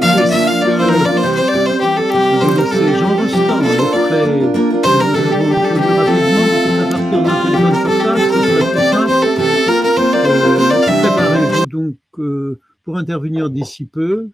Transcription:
0.01 D2 D3 F3 A#3 D4 F4 F5
0.16 D4 F4 D5
0.21 F3 A#3
0.30 D2 D3 F3 E5
0.34 A#3 D4 F4
0.46 D4 F4 F5
0.51 F3 A#3
0.61 F3 A#3 D4 D5
0.65 F4
0.78 A#3 D4 F4 C5
0.82 F3
0.88 D2 A#4
0.93 D3 F3 A#3 D4 F4 A#4
1.05 F4 D5
1.10 F3 A#3 D4 D5
1.17 C5
1.22 C3 E3 G3 C4 C5
1.26 G4
1.35 G4 C5
1.41 G3 C4
1.48 D5
1.53 C3 E3 G3 C4 G4 D5
1.66 G4 C5
1.71 G3 C4
1.80 E3 G3 G4
1.85 C4 G4
1.96 G4 A4
2.01 G3 C4
2.10 C3 E3 G4
2.15 G3 C4 G4
2.30 G3 C4 G4 A#4
2.41 C3 F3 G3 C4 G4 C5
2.58 G3 C4 G4 A#4
2.71 C3 F3 G3 C4 G4 A4
2.75 A4
2.87 C4 G4
2.93 G3 G4
3.03 F3 G3 C4 G4
3.18 G3 C4 G4 A4 A#4
3.32 C3 F3 G3 C4 G4
3.49 G3 C4 G4 A#4
3.54 A#4
3.62 A#3 D4 F4 A4 A#4
3.67 A4
3.79 D4 F4 A#4 C5
3.92 A#3 D4 F4 A#4 D5
4.10 D4 F4 A#4 D5
4.23 A#3 D4 F4 A#4
4.40 D4 F4 A#4
4.54 A#3 D4 F4 A#4
4.70 D4 F4 A#4
4.83 C3 E3 G3 D4 G4 C5
4.98 D4 G4 A#4
5.04 G3
5.13 C3 E3 G3 D4 G4 A4
5.30 D4 G4
5.34 G3
5.40 A4
5.44 E3 G3 D4 G4
5.48 G4
5.60 G3 D4 G4
5.64 A4
5.74 C3 E3 G3 D4 G4
5.80 G4
5.91 G3 D4 G4
6.04 F3 A3 C4 A4
6.08 F4
6.22 A3 C4 F4
6.36 F3 A3 C4 F4
6.52 A3 C4 F4
6.66 F3 A3 C4 F4
6.82 A3 C4 F4
6.95 F3 A3 C4 F4
7.12 A3 C4 F4
7.24 F3 G3 F4
7.29 C4 G4
7.42 G3 C4 G4
7.54 F3 G3 C4 G4
7.59 G4
7.72 C4 G4 A#4
7.77 G3
7.86 F3 G3 C4 G4 A4
8.00 G4
8.04 G3 C4 G4
8.13 F3 G3 A4 A#4
8.18 C4 G4
8.31 C4 G4 A#4
8.35 G3
8.43 C3 A4
8.48 E3 A3 C4 G4 A4
8.61 A3 G4 C5
8.66 C4
8.75 C3 E3 C4 D5
8.79 A3 G4
8.92 A3 G4 C5
8.96 C4
9.07 E3 A3 C4 C5
9.11 G4
9.22 A3 G4 A4
9.27 C4
9.37 C3 E3 A3 C4 G4 A4
9.54 A3 C4 G4
9.66 A#3 C4 F4 A#4
9.83 C4 F4 A#4
9.97 A#3 C4 F4 A#4 C5
10.13 C4 F4 A#4 D5
10.25 A#3 C4 F4 C5
10.30 A#4
10.42 C4 F4 A#4
10.57 A#3 C4 F4 A#4 C5
10.70 A#4 D5
10.75 C4 F4 D5
10.83 C3 E5 F5
10.87 E3 G3 D4 E4 E5
11.03 D4 E4 C5
11.08 G3
11.17 C3 E3 G3 D4 E4 D5
11.29 D5
11.34 D4 E4 C5
11.38 G3
11.46 E3 G3 D4 C5
11.51 E4 C5

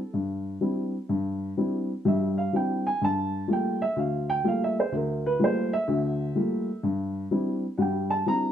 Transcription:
Already playing: A4
0.14 G2
0.61 G3 C4 D4 E4
1.09 G2
1.57 G3 C4 D4 E4
2.05 G2 G3 E5
2.38 F5
2.53 G3 C4 D4 E4 G5
2.87 G#5
3.01 G2 A5
3.48 G3 A3 A#3 F4
3.53 G5
3.82 E5
3.96 D2 F5
4.30 G5
4.44 G3 A3 A#3 F4 F5
4.64 E5
4.80 C5
4.92 D2
4.96 A#4
5.26 B4
5.39 G3 A3 A#3 F4
5.44 C5
5.73 E5
5.88 D2 D3
6.35 G3 A3 A#3 F4
6.83 G2
7.31 G3 C4 D4 E4
7.78 G2 G3 F#5 G5
8.10 A5
8.26 G3 C4 D4 E4 A#5

